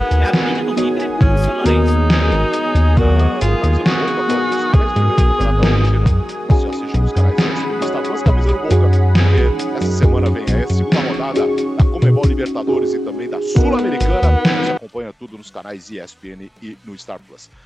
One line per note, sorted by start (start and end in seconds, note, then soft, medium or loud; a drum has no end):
0.00 0.71 B3 medium
0.00 0.73 B3 loud
0.00 0.71 D#4 medium
0.00 0.72 F#4 medium
0.00 6.47 G#4 medium
0.00 0.72 A#4 loud
0.00 6.47 G#5 medium
0.00 12.65 D#6 medium
0.11 0.24 D#2 medium
0.11 closed hi-hat soft
0.11 cabasa soft
0.33 snare loud
0.33 closed hi-hat medium
0.33 cabasa soft
0.55 closed hi-hat soft
0.76 1.59 B3 medium
0.76 1.60 D#4 medium
0.76 1.60 F#4 medium
0.76 1.60 C#5 medium
0.76 closed hi-hat medium
0.76 cabasa medium
1.00 closed hi-hat soft
1.00 cabasa soft
1.21 1.48 G#1 medium
1.21 1.67 C#4 medium
1.21 kick loud
1.21 closed hi-hat medium
1.21 cabasa soft
1.44 closed hi-hat soft
1.64 2.33 D#2 medium
1.64 2.91 B3 medium
1.64 2.92 D#4 medium
1.64 2.99 D#4 loud
1.64 2.92 F#4 medium
1.64 2.93 A#4 loud
1.64 closed hi-hat medium
1.64 cabasa medium
1.88 closed hi-hat soft
1.88 cabasa soft
2.10 snare loud
2.10 closed hi-hat medium
2.10 cabasa soft
2.31 2.44 G#1 medium
2.31 closed hi-hat soft
2.54 closed hi-hat medium
2.54 cabasa medium
2.75 3.27 D#2 loud
2.75 closed hi-hat soft
2.75 cabasa soft
2.96 4.25 F#3 medium
2.96 4.24 B3 medium
2.96 4.24 D#4 medium
2.96 3.41 F#4 loud
2.96 4.25 A#4 medium
2.96 kick loud
2.96 closed hi-hat medium
2.96 cabasa soft
3.20 closed hi-hat soft
3.41 3.55 G#1 loud
3.41 3.87 F4 loud
3.41 closed hi-hat medium
3.41 cabasa medium
3.63 3.77 D#2 medium
3.63 closed hi-hat soft
3.63 cabasa soft
3.86 4.75 F#4 loud
3.86 snare loud
3.86 closed hi-hat medium
3.86 cabasa soft
4.08 closed hi-hat soft
4.28 5.56 B3 medium
4.28 5.56 D#4 medium
4.28 5.57 F#4 medium
4.28 5.57 A#4 medium
4.28 closed hi-hat medium
4.28 cabasa medium
4.52 closed hi-hat soft
4.52 cabasa soft
4.74 6.06 G#4 loud
4.74 kick loud
4.74 closed hi-hat medium
4.74 cabasa soft
4.96 5.09 G#2 medium
4.96 closed hi-hat soft
5.18 5.31 B1 medium
5.18 kick medium
5.18 closed hi-hat medium
5.18 cabasa medium
5.40 6.08 G#1 medium
5.40 closed hi-hat soft
5.40 cabasa soft
5.61 6.45 B3 medium
5.61 6.45 D#4 medium
5.61 6.45 F#4 medium
5.61 6.45 A#4 medium
5.61 snare loud
5.61 closed hi-hat medium
5.61 cabasa soft
5.85 closed hi-hat soft
6.06 6.19 F#2 medium
6.06 kick loud
6.06 closed hi-hat medium
6.06 cabasa medium
6.29 closed hi-hat soft
6.29 cabasa soft
6.49 7.77 C#4 medium
6.49 7.77 D#4 medium
6.49 7.78 F#4 medium
6.49 12.63 G#4 medium
6.49 7.78 G#4 loud
6.49 12.63 F#5 medium
6.49 9.99 B5 medium
6.49 kick loud
6.49 closed hi-hat medium
6.49 cabasa soft
6.73 closed hi-hat soft
6.94 7.08 B1 loud
6.94 closed hi-hat medium
6.94 cabasa medium
7.16 7.30 F#2 medium
7.16 closed hi-hat soft
7.16 cabasa soft
7.38 snare loud
7.38 closed hi-hat medium
7.38 cabasa soft
7.61 closed hi-hat soft
7.81 8.65 C#4 medium
7.81 8.65 D#4 medium
7.81 8.65 F#4 medium
7.81 8.66 C#5 medium
7.81 closed hi-hat medium
7.81 cabasa medium
8.05 closed hi-hat soft
8.05 cabasa soft
8.26 8.53 B1 loud
8.26 kick loud
8.26 closed hi-hat medium
8.26 cabasa soft
8.49 closed hi-hat soft
8.69 9.39 F#2 medium
8.69 9.97 C#4 medium
8.69 9.98 D#4 medium
8.69 9.98 F#4 medium
8.69 9.99 G#4 loud
8.69 closed hi-hat medium
8.69 cabasa medium
8.93 closed hi-hat soft
8.93 cabasa soft
9.15 snare loud
9.15 closed hi-hat medium
9.15 cabasa soft
9.37 9.50 B1 medium
9.37 closed hi-hat soft
9.60 closed hi-hat medium
9.60 cabasa medium
9.81 10.33 F#2 loud
9.81 closed hi-hat soft
9.81 cabasa soft
10.01 11.29 C#4 medium
10.01 11.30 D#4 medium
10.01 11.30 F#4 medium
10.01 11.31 G#4 medium
10.01 12.65 C#6 medium
10.01 kick loud
10.01 closed hi-hat medium
10.01 cabasa soft
10.26 closed hi-hat soft
10.47 10.61 B1 loud
10.47 closed hi-hat medium
10.47 cabasa medium
10.69 10.83 F#2 medium
10.69 closed hi-hat soft
10.69 cabasa soft
10.92 snare loud
10.92 closed hi-hat medium
10.92 cabasa soft
11.14 closed hi-hat soft
11.33 12.62 C#4 medium
11.33 12.62 D#4 medium
11.33 12.63 F#4 medium
11.33 12.63 G#4 medium
11.33 closed hi-hat medium
11.33 cabasa medium
11.58 closed hi-hat soft
11.58 cabasa soft
11.79 kick loud
11.79 closed hi-hat medium
11.79 cabasa soft
12.02 12.15 B2 medium
12.02 closed hi-hat soft
12.23 kick medium
12.23 closed hi-hat medium
12.23 cabasa medium
12.46 closed hi-hat soft
12.46 cabasa soft
12.67 13.50 C#4 medium
12.67 13.51 D#4 medium
12.67 13.51 F#4 medium
12.67 13.51 G#4 medium
13.55 14.78 B3 loud
13.55 14.78 D#4 medium
13.55 14.78 F#4 medium
13.55 14.78 A#4 loud
13.55 kick loud
13.55 closed hi-hat medium
13.55 cabasa soft
13.78 closed hi-hat soft
14.00 14.14 G#1 loud
14.00 closed hi-hat loud
14.00 cabasa medium
14.22 14.35 D#2 medium
14.22 closed hi-hat soft
14.22 cabasa soft
14.45 snare loud
14.45 closed hi-hat medium
14.45 cabasa soft
14.67 closed hi-hat soft